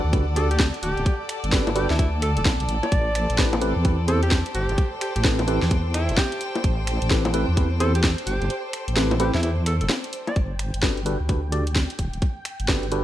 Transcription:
Already playing: string section A4 D5 F#5, string machine D5
0.04 wobble bass D2
0.13 tine electric piano D4 F#4 G4 A4 B4, kick, closed hi-hat
0.36 tine electric piano D4 F#4 G4 A4 D5, alto saxophone A4, open hi-hat
0.51 alto saxophone G4, closed hi-hat
0.60 kick, snare
0.74 closed hi-hat
0.83 wobble bass D1, alto saxophone G4, open hi-hat
0.97 wobble bass D1, closed hi-hat
1.06 kick, closed hi-hat
1.29 finger snap, open hi-hat
1.44 wobble bass G1, closed hi-hat
1.52 tine electric piano D4 F#4 G4 A4 B4, kick, snare
1.67 closed hi-hat, high bongo
1.76 tine electric piano D4 F#4 G4 A4 B4, alto saxophone G4, open hi-hat
1.90 wobble bass D2, alto saxophone E4, snare
1.99 alto saxophone E4, kick, closed hi-hat
2.22 alto saxophone A4, finger snap, open hi-hat
2.37 wobble bass D1, alto saxophone A4, closed hi-hat
2.45 wobble bass B1, kick, snare, high bongo
2.60 wobble bass B1, closed hi-hat
2.69 wobble bass A1, open hi-hat
2.83 alto saxophone D5, closed hi-hat, high bongo
2.92 wobble bass A1, string machine C5, kick, closed hi-hat
3.15 finger snap, open hi-hat
3.26 string section G5
3.30 wobble bass A1, closed hi-hat
3.38 tine electric piano C4 E4 G4 A4 B4, kick, snare
3.53 closed hi-hat, high bongo
3.61 tine electric piano C4 E4 G4 A4 B4, open hi-hat
3.76 wobble bass E2
3.85 tine electric piano C4 E4 G4 A4 B4, kick, closed hi-hat
4.08 tine electric piano C4 E4 G4 A4 C5, alto saxophone A4, open hi-hat
4.23 alto saxophone G4, closed hi-hat
4.31 kick, snare
4.46 closed hi-hat
4.55 wobble bass G1, alto saxophone G4, open hi-hat
4.69 wobble bass G1, closed hi-hat
4.78 kick, closed hi-hat
5.01 alto saxophone G4, finger snap, open hi-hat
5.16 wobble bass A1, alto saxophone G4, closed hi-hat
5.24 tine electric piano C4 E4 G4 A4 B4, kick, snare
5.39 closed hi-hat, high bongo
5.48 tine electric piano C4 E4 G4 A4 B4, open hi-hat
5.62 wobble bass E2, snare
5.71 kick, closed hi-hat
5.94 alto saxophone E4, finger snap, open hi-hat
6.09 wobble bass E1, closed hi-hat
6.18 alto saxophone G4, kick, snare, high bongo
6.32 closed hi-hat
6.41 open hi-hat
6.55 closed hi-hat, high bongo
6.64 wobble bass A1, kick, closed hi-hat
6.87 finger snap, open hi-hat
7.02 wobble bass A1, closed hi-hat
7.10 tine electric piano C4 E4 G4 A4 B4, kick, snare
7.25 closed hi-hat, high bongo
7.34 tine electric piano C4 E4 G4 A4 B4, open hi-hat
7.48 wobble bass E2
7.57 tine electric piano C4 E4 G4 A4 B4, kick, closed hi-hat
7.80 tine electric piano C4 E4 G4 A4 C5, alto saxophone A4, open hi-hat
7.95 alto saxophone G4, closed hi-hat
8.04 kick, snare
8.18 closed hi-hat
8.27 wobble bass G1, alto saxophone G4, open hi-hat
8.41 wobble bass G1, closed hi-hat
8.50 closed hi-hat
8.73 finger snap, open hi-hat
8.88 wobble bass A1, closed hi-hat
8.97 tine electric piano C4 E4 G4 A4 B4, snare
9.11 closed hi-hat, high bongo
9.20 tine electric piano C4 E4 G4 A4 B4, alto saxophone G4, open hi-hat
9.34 wobble bass E2, alto saxophone E4, snare
9.43 alto saxophone E4, closed hi-hat
9.66 alto saxophone A4, finger snap, open hi-hat
9.81 wobble bass E1, alto saxophone A4, closed hi-hat
9.89 snare, high bongo
10.04 closed hi-hat
10.13 open hi-hat
10.27 alto saxophone D5, closed hi-hat, high bongo
10.36 wobble bass G1, string machine G5, kick, closed hi-hat
10.59 finger snap, open hi-hat
10.74 wobble bass G1, closed hi-hat
10.83 tine electric piano D4 F#4 G4 A4 B4, kick, snare
10.97 closed hi-hat
11.06 tine electric piano D4 F#4 G4 A4 B4, open hi-hat
11.21 wobble bass D2
11.29 tine electric piano D4 F#4 G4 A4 B4, kick, closed hi-hat
11.52 tine electric piano D4 F#4 G4 A4 D5, open hi-hat
11.67 closed hi-hat
11.76 kick, snare
11.90 closed hi-hat
11.99 wobble bass D1, kick, open hi-hat
12.13 wobble bass D1, closed hi-hat
12.22 kick, closed hi-hat
12.45 finger snap, open hi-hat
12.60 wobble bass G1, closed hi-hat
12.68 tine electric piano D4 F#4 G4 A4 B4, kick, snare
12.83 closed hi-hat
12.92 tine electric piano D4 F#4 G4 A4 B4, open hi-hat

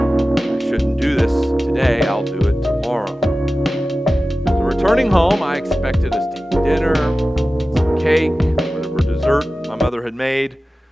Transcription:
Already playing: fingered electric bass C2, reed electric piano A#3 C#4 D#4 F4 C#5
0.19 closed hi-hat
0.37 snare, closed hi-hat
0.60 closed hi-hat
0.77 fingered electric bass C2, closed hi-hat
1.02 closed hi-hat
1.17 fingered electric bass C#2, reed electric piano C#3 C#4 D#4 F4, kick, closed hi-hat
1.22 reed electric piano A#4
1.43 closed hi-hat
1.59 closed hi-hat
1.83 fingered electric bass C2, kick, closed hi-hat
2.01 felt piano C#5, snare, closed hi-hat
2.27 closed hi-hat
2.41 fingered electric bass A#1, kick, closed hi-hat
2.65 felt piano D#5, closed hi-hat
2.83 closed hi-hat
3.07 closed hi-hat
3.22 fingered electric bass C#2, reed electric piano C#3 C#4 D#4 F4, felt piano C#5, kick, closed hi-hat
3.27 reed electric piano C#5
3.48 closed hi-hat
3.66 snare, closed hi-hat
3.90 closed hi-hat
4.06 fingered electric bass F1, felt piano C#5, kick, snare, closed hi-hat
4.30 closed hi-hat
4.46 fingered electric bass F#1, reed electric piano F#3 C#4 F4, felt piano F5, kick, closed hi-hat
4.50 reed electric piano G#4 A#4
4.71 closed hi-hat
4.88 felt piano D#5, closed hi-hat
5.11 fingered electric bass F1, kick, closed hi-hat
5.31 snare, closed hi-hat
5.55 closed hi-hat
5.71 fingered electric bass F1, felt piano C#5, closed hi-hat
5.94 kick, closed hi-hat
6.11 felt piano F5, closed hi-hat
6.36 closed hi-hat
6.51 fingered electric bass F#1, reed electric piano F#3 C#4 F4 G#4, closed hi-hat
6.56 reed electric piano A#4
6.77 closed hi-hat
6.92 fingered electric bass B1, reed electric piano B2 B3 D#4 A4, snare, closed hi-hat
6.97 reed electric piano C5
7.19 closed hi-hat
7.36 fingered electric bass C#2, closed hi-hat
7.60 closed hi-hat
7.75 fingered electric bass E2, reed electric piano E3 B3 D#4 F#4 G#4, kick, closed hi-hat
7.80 reed electric piano A#4
8.00 closed hi-hat
8.17 closed hi-hat
8.40 fingered electric bass D#2, kick, closed hi-hat
8.58 felt piano C#5, snare, closed hi-hat
8.83 closed hi-hat
8.99 fingered electric bass C#2, kick, closed hi-hat
9.23 felt piano D#5, closed hi-hat
9.41 closed hi-hat
9.64 closed hi-hat
9.80 fingered electric bass D#2, reed electric piano B3 D#4 E4 F#4, felt piano C#5, kick, closed hi-hat
9.85 reed electric piano G#4

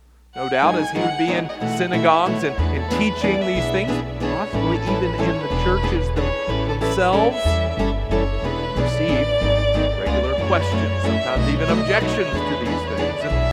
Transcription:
0.35 violin F#5
0.59 steel-string acoustic guitar G#2 D#3 F#3 B3 D#4 G#4, violin G5
0.66 violin G#5
0.95 steel-string acoustic guitar G#2 D#3 F#3 B3 D#4 G#4, violin F#5
1.28 steel-string acoustic guitar G#2 D#3 F#3 B3 D#4 G#4, violin C#5
1.49 violin D#5
1.60 steel-string acoustic guitar B2 E3 A3 E4 F#4 B4, violin F#5
1.93 steel-string acoustic guitar B2 E3 A3 E4 F#4 B4, violin E5
2.25 steel-string acoustic guitar B2 E3 A3 E4 F#4 B4, violin C#5
2.58 upright bass E2, steel-string acoustic guitar E3 B3 D4 G#4 B4, violin B4
2.77 violin A4
2.88 steel-string acoustic guitar E3 B3 D4 G#4 B4, violin B4
3.21 steel-string acoustic guitar E3 B3 D4 G#4 B4, violin D5
3.41 violin E5
3.54 upright bass B1, steel-string acoustic guitar E3 B3 D4 G#4 B4
3.87 steel-string acoustic guitar E3 B3 D4 G#4 B4
4.20 steel-string acoustic guitar E3 B3 D4 G#4 B4
4.25 violin C#5
4.52 upright bass A1, steel-string acoustic guitar E3 G3 C#4 E4 A4
4.57 violin B4
4.75 violin A4
4.86 steel-string acoustic guitar E3 G3 C#4 E4 A4, violin B4
5.18 steel-string acoustic guitar E3 G3 C#4 E4 A4, violin C#5
5.41 violin B4
5.50 upright bass E1, steel-string acoustic guitar E3 B3 D4 G#4 B4
5.83 steel-string acoustic guitar E3 B3 D4 G#4 B4
6.16 steel-string acoustic guitar E3 B3 D4 G#4 B4, violin C#5
6.47 upright bass A1, steel-string acoustic guitar E3 G3 C#4 E4 A4, violin B4
6.69 violin A4
6.81 steel-string acoustic guitar E3 G3 C#4 E4 A4, violin B4
7.14 steel-string acoustic guitar E3 G3 C#4 E4 A4, violin D5
7.32 violin E5
7.44 upright bass E2, steel-string acoustic guitar E3 G3 C#4 E4 A4
7.77 upright bass G1, steel-string acoustic guitar E3 G3 C#4 E4 A4
8.09 upright bass F#1, steel-string acoustic guitar E3 G3 C#4 E4 A4, violin C#5
8.42 upright bass E1, steel-string acoustic guitar E3 B3 D4 G#4 B4, violin B4
8.75 upright bass B1, steel-string acoustic guitar E3 B3 D4 G#4 B4
8.80 violin D5
9.08 upright bass A1, steel-string acoustic guitar E3 B3 D4 G#4 B4
9.40 upright bass G#1, steel-string acoustic guitar D#3 F#3 B3 D#4 G#4
9.73 steel-string acoustic guitar D#3 F#3 B3 D#4 G#4
10.05 upright bass C#2, steel-string acoustic guitar C#3 G#3 B3 F4 G#4
10.09 violin D5
10.38 upright bass F#2, steel-string acoustic guitar C#3 E3 F#3 A3 C#4 E4 F#4 A4
10.42 violin C#5
10.61 violin B4
10.71 steel-string acoustic guitar C#3 E3 F#3 A3 C#4 E4 F#4 A4, violin C#5
11.03 steel-string acoustic guitar C#3 E3 F#3 A3 C#4 E4 F#4 A4, violin E5
11.35 upright bass B1, steel-string acoustic guitar B2 F#3 A3 D#4 F#4 B4
11.39 violin D#5
11.59 violin C#5
11.68 steel-string acoustic guitar B2 F#3 A3 D#4 F#4 B4, violin D#5
11.98 steel-string acoustic guitar B2 F#3 A3 D#4 F#4 B4, violin B4
12.04 violin C#5
12.32 upright bass E2, steel-string acoustic guitar E3 B3 D4 G#4 B4
12.36 violin B4
12.65 steel-string acoustic guitar E3 B3 D4 G#4 B4, violin B4
12.87 violin C#5
12.97 steel-string acoustic guitar E3 B3 D4 G#4 B4, violin D5
13.20 violin E5
13.29 upright bass B1, steel-string acoustic guitar E3 B3 D4 G#4 B4

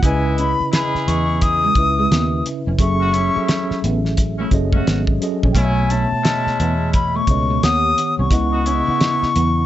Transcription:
0.03 fingered electric bass C#2, tine electric piano C#3 C#4 E4 B4 D#5, horn section G#3 B3 E4, flute G#5, kick, closed hi-hat
0.38 clean electric guitar C#4, flute B5, closed hi-hat
0.60 muted fingered electric bass stroke
0.72 horn section G#3 E4 G#4, flute B5, snare, closed hi-hat
0.95 muted fingered electric bass stroke, snare
1.08 fingered electric bass E2, clean electric guitar B3, flute C#6, closed hi-hat
1.41 flute D#6, kick, closed hi-hat
1.64 clean electric guitar G#3
1.75 fingered electric bass C#2, tine electric piano C#3 C#4 E4 B4 E5, muted clean electric guitar stroke, kick, closed hi-hat
1.99 clean electric guitar G#3
2.11 fingered electric bass D#2, clean electric guitar B3, snare, closed hi-hat
2.46 muted clean electric guitar stroke, closed hi-hat
2.67 fingered electric bass F1, clean electric guitar C#4
2.78 fingered electric bass F#1, tine electric piano F#3 C#4 G#4 A4 E5, flute C#6, kick, closed hi-hat
3.00 horn section A3 C#4 F#4
3.14 horn section A3 C#4 E4, clean electric guitar C#4, closed hi-hat
3.34 tine electric piano F#3 C#4 G#4 A4 E5, muted fingered electric bass stroke
3.48 snare, closed hi-hat
3.71 muted fingered electric bass stroke, snare
3.84 fingered electric bass A1, clean electric guitar B3, closed hi-hat
4.05 snare
4.17 kick, closed hi-hat
4.38 horn section A3 C#4 E4, clean electric guitar A3
4.51 fingered electric bass F#1, tine electric piano F#3 C#4 G#4 A4 D#5, muted clean electric guitar stroke, kick, closed hi-hat
4.73 horn section A3 C#4 F#4, clean electric guitar A3, kick
4.87 fingered electric bass G#1, clean electric guitar B3, snare, closed hi-hat
5.07 kick
5.21 tine electric piano F#3 C#4 G#4 A4 D#5, muted clean electric guitar stroke, closed hi-hat
5.43 fingered electric bass A#1, clean electric guitar C#4, kick
5.52 fingered electric bass B1, tine electric piano B2 B3, horn section A3 C#4 E4, flute G5, kick, closed hi-hat
5.56 tine electric piano A3 C#5 D#5, flute G#5
5.65 tine electric piano E5
5.90 clean electric guitar C#4, flute A5, closed hi-hat
6.12 muted fingered electric bass stroke
6.24 horn section G#3 C#4 E4, snare, closed hi-hat
6.47 muted fingered electric bass stroke, snare
6.60 fingered electric bass E2, clean electric guitar B3, closed hi-hat
6.93 flute B5, kick, closed hi-hat
7.16 clean electric guitar A3, flute C#6
7.27 fingered electric bass C#2, tine electric piano B2 B3 A4 C#5 D#5, muted clean electric guitar stroke, kick, closed hi-hat
7.50 clean electric guitar A3
7.62 fingered electric bass D#2, tine electric piano D#3 B3 G4 C#5 F#5, clean electric guitar B3, flute D#6, snare, closed hi-hat
7.98 muted clean electric guitar stroke, closed hi-hat
8.19 fingered electric bass C2, clean electric guitar C#4, flute C#6
8.30 fingered electric bass C#2, tine electric piano C#3 B3 E4 D#5 F#5, kick, closed hi-hat
8.52 horn section B3 D#4 F#4
8.65 horn section G#3 B3 E4, clean electric guitar C#4, closed hi-hat
8.87 tine electric piano C#3 B3 E4 D#5 F#5, muted fingered electric bass stroke
9.01 snare, closed hi-hat
9.22 muted fingered electric bass stroke, snare
9.36 fingered electric bass E2, clean electric guitar B3, closed hi-hat

